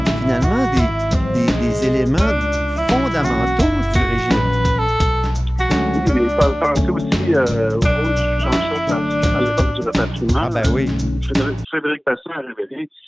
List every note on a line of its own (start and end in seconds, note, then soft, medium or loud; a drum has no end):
0.00 0.15 D3 medium
0.00 0.15 F#3 medium
0.00 0.15 A3 medium
0.00 0.15 C#4 medium
0.00 0.46 E4 medium
0.00 0.42 E5 medium
0.06 0.73 A1 medium
0.06 snare loud
0.06 closed hi-hat medium
0.06 maracas medium
0.29 maracas soft
0.41 0.81 F#4 medium
0.41 0.77 F#5 medium
0.41 kick medium
0.41 low conga medium
0.41 maracas soft
0.41 shaker medium
0.64 maracas soft
0.76 1.32 G#1 loud
0.76 1.16 E4 loud
0.76 1.12 E5 medium
0.76 kick medium
0.76 closed hi-hat medium
0.76 high conga soft
0.76 maracas medium
0.99 maracas soft
1.11 1.56 E3 medium
1.11 1.56 F#3 medium
1.11 1.56 G#3 medium
1.11 1.57 C4 medium
1.11 1.52 C4 medium
1.11 1.48 C5 medium
1.11 kick loud
1.11 closed hi-hat medium
1.11 shaker medium
1.11 maracas soft
1.35 muted upright bass stroke soft
1.35 high conga medium
1.35 maracas soft
1.47 2.14 B1 medium
1.47 2.07 G#3 medium
1.47 2.06 G#4 medium
1.47 snare loud
1.47 closed hi-hat medium
1.47 maracas medium
1.70 high conga medium
1.70 maracas soft
1.82 closed hi-hat medium
1.82 low conga medium
1.82 shaker medium
1.82 maracas soft
2.06 maracas soft
2.18 2.85 C#2 loud
2.18 2.80 D4 loud
2.18 2.72 D5 medium
2.18 kick loud
2.18 closed hi-hat medium
2.18 maracas medium
2.41 maracas soft
2.53 low conga soft
2.53 shaker medium
2.53 maracas soft
2.76 3.26 E4 loud
2.76 3.24 E5 medium
2.76 high conga soft
2.76 maracas soft
2.88 3.56 B1 medium
2.88 snare loud
2.88 closed hi-hat medium
2.88 maracas medium
3.11 maracas soft
3.22 3.50 E3 medium
3.22 3.51 F#3 medium
3.22 3.51 A#3 medium
3.22 3.52 C#4 medium
3.22 3.62 F#4 loud
3.22 3.59 F#5 medium
3.22 low conga medium
3.22 maracas soft
3.22 shaker medium
3.47 maracas soft
3.59 4.14 F#1 loud
3.59 3.95 E4 loud
3.59 3.95 E5 medium
3.59 kick medium
3.59 closed hi-hat medium
3.59 high conga soft
3.59 maracas medium
3.83 maracas medium
3.94 4.33 F#4 loud
3.94 4.27 F#5 medium
3.94 kick loud
3.94 closed hi-hat medium
3.94 shaker medium
3.94 maracas soft
4.17 muted upright bass stroke soft
4.17 high conga medium
4.17 maracas soft
4.28 4.96 A#1 loud
4.28 4.83 A#2 medium
4.28 4.82 E3 medium
4.28 4.83 F#3 medium
4.28 4.83 C#4 medium
4.28 4.80 B4 loud
4.28 4.77 B5 medium
4.28 snare loud
4.28 closed hi-hat medium
4.28 maracas medium
4.53 high conga medium
4.53 maracas soft
4.65 kick medium
4.65 closed hi-hat medium
4.65 low conga medium
4.65 shaker medium
4.65 maracas soft
4.78 5.30 A4 loud
4.78 5.29 A5 medium
4.88 maracas medium
5.00 5.67 B1 loud
5.00 kick loud
5.00 closed hi-hat medium
5.00 maracas medium
5.23 snare soft
5.23 maracas soft
5.35 low conga medium
5.35 shaker medium
5.35 maracas soft
5.58 6.04 F#4 loud
5.58 6.03 F#5 medium
5.58 high conga medium
5.58 maracas medium
5.70 6.38 C#2 medium
5.70 5.98 D3 medium
5.70 5.98 F#3 medium
5.70 5.99 A3 medium
5.70 5.99 C#4 medium
5.70 snare loud
5.70 closed hi-hat medium
5.70 maracas medium
5.94 maracas soft
6.06 6.74 D4 medium
6.06 6.73 D5 medium
6.06 kick medium
6.06 low conga medium
6.06 maracas soft
6.06 shaker medium
6.29 maracas soft
6.41 6.96 D2 medium
6.41 kick medium
6.41 closed hi-hat medium
6.41 high conga medium
6.41 maracas medium
6.64 maracas soft
6.75 7.77 D3 medium
6.75 7.77 F#3 medium
6.75 7.77 A3 medium
6.75 7.77 C#4 medium
6.75 kick loud
6.75 closed hi-hat medium
6.75 shaker medium
6.75 maracas soft
6.99 muted upright bass stroke medium
6.99 high conga medium
6.99 maracas soft
7.12 7.46 F#2 medium
7.12 snare loud
7.12 closed hi-hat medium
7.12 maracas medium
7.34 high conga medium
7.34 maracas soft
7.47 7.81 A1 medium
7.47 closed hi-hat medium
7.47 low conga medium
7.47 shaker medium
7.47 maracas soft
7.70 maracas soft
7.81 8.49 B1 loud
7.81 8.46 D4 loud
7.81 8.36 D5 medium
7.81 kick loud
7.81 closed hi-hat medium
7.81 maracas medium
8.04 maracas soft
8.16 low conga medium
8.16 shaker medium
8.16 maracas soft
8.40 8.89 E5 medium
8.40 high conga medium
8.40 maracas soft
8.44 8.93 E4 loud
8.52 9.20 F#1 medium
8.52 snare loud
8.52 closed hi-hat medium
8.52 maracas medium
8.75 high conga medium
8.75 maracas soft
8.87 9.41 D3 medium
8.87 9.42 F#3 medium
8.87 9.42 A3 medium
8.87 9.42 D4 medium
8.87 9.95 D5 medium
8.87 low conga medium
8.87 maracas soft
8.87 shaker medium
8.92 9.96 D4 loud
9.11 maracas soft
9.22 9.79 A1 medium
9.22 kick medium
9.22 snare soft
9.22 closed hi-hat medium
9.22 high conga soft
9.22 maracas medium
9.46 maracas soft
9.58 kick loud
9.58 closed hi-hat medium
9.58 shaker medium
9.58 maracas soft
9.81 muted upright bass stroke soft
9.81 high conga medium
9.81 maracas soft
9.93 10.29 B1 medium
9.93 snare loud
9.93 closed hi-hat medium
9.93 maracas medium
10.16 high conga medium
10.16 maracas soft
10.28 10.63 A1 medium
10.28 kick medium
10.28 closed hi-hat medium
10.28 low conga medium
10.28 maracas soft
10.28 shaker medium
10.51 maracas soft
10.63 11.32 B1 medium
10.63 11.15 D3 medium
10.63 11.15 A3 soft
10.63 11.16 C#4 medium
10.63 kick loud
10.63 closed hi-hat medium
10.63 maracas medium
10.86 snare soft
10.86 maracas soft
10.99 low conga medium
10.99 shaker medium
10.99 maracas soft
11.23 maracas soft
11.34 11.65 A1 medium
11.34 snare loud
11.34 closed hi-hat medium
11.34 maracas medium
11.58 high conga medium
11.58 maracas soft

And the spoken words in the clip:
finalement des, des, éléments fondamentaux du régime. Oui, mais pensez aussi euh, au rôle du juge en chef Laskin à l'époque du rapatriement. Ah ben oui. Frédéric, Frédéric a révélé